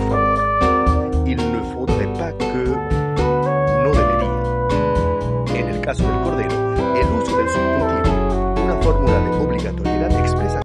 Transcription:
Already playing: G#1 G#3 C4 F#4 A#4
0.09 D5, closed hi-hat
0.35 D5, closed hi-hat
0.61 D#2 C4 F#4 A#4, kick, cross-stick, closed hi-hat
0.86 D#2 D#3, kick, closed hi-hat
1.12 D#2, closed hi-hat
1.37 C4 F#4 A#4, cross-stick, closed hi-hat
1.63 kick, closed hi-hat
1.88 G1 G3 B3 F#4 A4, kick, closed hi-hat
2.15 closed hi-hat
2.40 B3 F#4 A4, cross-stick, closed hi-hat
2.65 D2, kick, closed hi-hat
2.70 A4
2.90 D2 D3, kick, closed hi-hat
3.16 D2 B3 F#4 A4, cross-stick, closed hi-hat
3.21 B4
3.42 C#5, closed hi-hat
3.67 kick, closed hi-hat
3.93 B1 B2 A3 D4 F4 D5, kick, cross-stick, closed hi-hat
4.19 B4, closed hi-hat
4.44 closed hi-hat
4.70 D2 G#3 D4, kick, cross-stick, closed hi-hat
4.95 E2 E3, kick, closed hi-hat
5.20 B1, closed hi-hat
5.47 G#3 D4 F4, cross-stick, closed hi-hat
5.73 kick, closed hi-hat
5.98 A1 A2 G3 C4 E4 F#4, kick, closed hi-hat
6.25 G4, closed hi-hat
6.49 cross-stick, closed hi-hat
6.75 E2 G3 C4 E4, kick, closed hi-hat
6.80 B4
7.02 E2 E3, kick, closed hi-hat
7.27 E2 C5, cross-stick, closed hi-hat
7.53 G3 C4 E4, closed hi-hat
7.79 A4, kick, closed hi-hat
8.04 F#1 F#3 C#4 E4 G#4 A4, kick, cross-stick, closed hi-hat
8.30 F#4, closed hi-hat
8.56 C#4 E4 A4, closed hi-hat
8.81 F#1 B4, kick, cross-stick, closed hi-hat
9.07 F1 F3 B3 D#4 A4, kick, closed hi-hat
9.32 C2, closed hi-hat
9.58 cross-stick, closed hi-hat
9.84 G#3 D#4 F#4, kick, closed hi-hat
10.09 E1 E3, kick, closed hi-hat
10.14 F#4
10.36 G#4, closed hi-hat

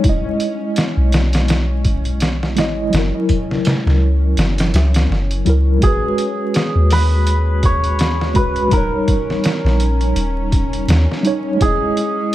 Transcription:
Already playing: C#4
0.00 E1 G#3, kick, closed hi-hat
0.05 E4
0.09 D#5
0.40 closed hi-hat
0.76 snare, closed hi-hat
0.97 B1
1.12 snare, closed hi-hat
1.33 snare, closed hi-hat
1.48 snare, closed hi-hat
1.84 kick, closed hi-hat
2.05 closed hi-hat
2.20 snare, closed hi-hat
2.43 snare
2.56 G#1 G#3 E4, snare, closed hi-hat
2.60 D#5
2.89 F#1 F#3, closed hi-hat
2.94 E4, snare
2.99 A#4
3.29 kick, closed hi-hat
3.51 snare
3.65 snare, closed hi-hat
3.86 C#2, snare
4.37 F#1, snare, closed hi-hat
4.58 snare, closed hi-hat
4.74 C#2, snare, closed hi-hat
4.94 snare, closed hi-hat
5.10 F#1, snare
5.31 closed hi-hat
5.45 C#2 F#3 E4, closed hi-hat
5.49 A#4
5.79 G#1 G#3 C#4, kick, closed hi-hat
5.83 F#4 G#4
5.87 B4
6.18 closed hi-hat
6.54 snare, closed hi-hat
6.75 D#2
6.90 B4, snare, open hi-hat
7.27 closed hi-hat
7.63 C#5, kick, closed hi-hat
7.84 closed hi-hat
7.99 snare, closed hi-hat
8.21 snare
8.34 C#2 G#3 F#4 B4, kick, closed hi-hat
8.39 B4
8.56 closed hi-hat
8.68 D#1 G3, kick, closed hi-hat
8.73 D#4 A#4
8.77 C#5
9.08 kick, closed hi-hat
9.30 snare
9.44 snare, closed hi-hat
9.64 A#1, snare
9.80 closed hi-hat
10.01 closed hi-hat
10.15 D#1, closed hi-hat
10.52 kick, closed hi-hat
10.73 closed hi-hat
10.88 D#2, snare, closed hi-hat
11.11 snare
11.23 G3 D#4, closed hi-hat
11.27 C#5
11.57 E1 G#3
11.61 E4 G#4, kick, closed hi-hat
11.65 D#5
11.97 closed hi-hat

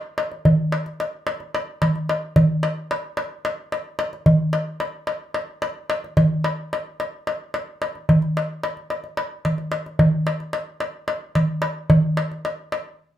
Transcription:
0.18 darbuka tek
0.32 darbuka tek
0.45 darbuka dum
0.72 darbuka tek
0.86 darbuka tek
1.00 darbuka tek
1.27 darbuka tek
1.40 darbuka tek
1.55 darbuka tek
1.82 darbuka tek, darbuka dum
1.96 darbuka tek
2.09 darbuka tek
2.36 darbuka dum
2.63 darbuka tek
2.91 darbuka tek
3.17 darbuka tek
3.45 darbuka tek
3.72 darbuka tek
3.99 darbuka tek
4.13 darbuka tek
4.26 darbuka dum
4.53 darbuka tek
4.80 darbuka tek
5.07 darbuka tek
5.34 darbuka tek
5.62 darbuka tek
5.90 darbuka tek
6.04 darbuka tek
6.17 darbuka dum
6.44 darbuka tek
6.73 darbuka tek
7.00 darbuka tek
7.27 darbuka tek
7.54 darbuka tek
7.82 darbuka tek
7.95 darbuka tek
8.09 darbuka dum
8.22 darbuka tek
8.37 darbuka tek
8.63 darbuka tek
8.77 darbuka tek
8.90 darbuka tek
9.04 darbuka tek
9.17 darbuka tek
9.45 darbuka tek, darbuka dum
9.58 darbuka tek
9.72 darbuka tek
9.86 darbuka tek
9.99 darbuka dum
10.27 darbuka tek
10.40 darbuka tek
10.53 darbuka tek
10.80 darbuka tek
11.08 darbuka tek
11.35 darbuka tek, darbuka dum
11.62 darbuka tek
11.90 darbuka dum
12.17 darbuka tek
12.31 darbuka tek
12.45 darbuka tek
12.72 darbuka tek

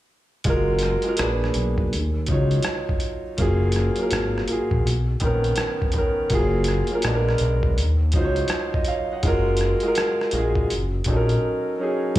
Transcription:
0.44 F#1 G#3 F4 F#4, kick, closed hi-hat
0.49 A#4
0.79 closed hi-hat
0.83 cross-stick
1.02 G#3 F4, closed hi-hat
1.07 F#4 A#4
1.17 A#1 A#3 D4, cross-stick, closed hi-hat
1.21 G#4 B4
1.44 cross-stick
1.54 B1, closed hi-hat
1.78 kick
1.93 D#2, closed hi-hat
2.26 C#2 F#3 D#4 F4, kick, closed hi-hat
2.32 C#5
2.51 closed hi-hat
2.63 cross-stick, closed hi-hat
2.89 kick
3.00 closed hi-hat
3.37 F#1 F#3 A#3 F4, kick, closed hi-hat
3.42 G#4
3.72 closed hi-hat
3.76 cross-stick
3.96 F#3 A#3, closed hi-hat
4.00 F4 A#4
4.11 G#1, cross-stick, closed hi-hat
4.38 cross-stick
4.47 F#3 A#3 F4, closed hi-hat
4.52 G#4
4.71 A#1, kick
4.85 B1, closed hi-hat
5.20 A#1 D#3 B3 C#4, kick, closed hi-hat
5.25 A#4
5.44 closed hi-hat
5.56 cross-stick, closed hi-hat
5.82 kick
5.92 D#3 B3, kick, closed hi-hat
5.96 C#4 A#4
6.30 F#1 F#3 A#3 F4, kick, closed hi-hat
6.35 G#4
6.64 closed hi-hat
6.68 cross-stick
6.87 F#3, closed hi-hat
6.92 A#3 F4 A#4
7.02 A#1 G#3 B3, cross-stick, closed hi-hat
7.07 D4 A4
7.15 A#4
7.29 cross-stick
7.38 B1, closed hi-hat
7.63 kick
7.77 D#2, closed hi-hat
8.12 C#2 F#3 D#4, kick, closed hi-hat
8.16 F4 C5
8.24 C#5
8.36 closed hi-hat
8.48 cross-stick, closed hi-hat
8.74 D#5, kick
8.85 F5, closed hi-hat
8.89 C#5
9.12 D#5 F#5
9.23 F#1 G#3 F4 F#4, kick, closed hi-hat
9.28 A#4
9.57 closed hi-hat
9.61 cross-stick
9.80 G#3, closed hi-hat
9.84 F4 F#4 A#4
9.95 cross-stick, closed hi-hat
10.21 cross-stick
10.31 A#1 G#3 F4, closed hi-hat
10.36 F#4 G#4
10.55 kick
10.70 F#1, closed hi-hat
11.04 A#1 F#3 C#4 D#4, kick, closed hi-hat
11.10 A4
11.17 A#4
11.29 closed hi-hat
11.78 F#3 C#4 D#4
11.83 G#4
12.16 closed hi-hat

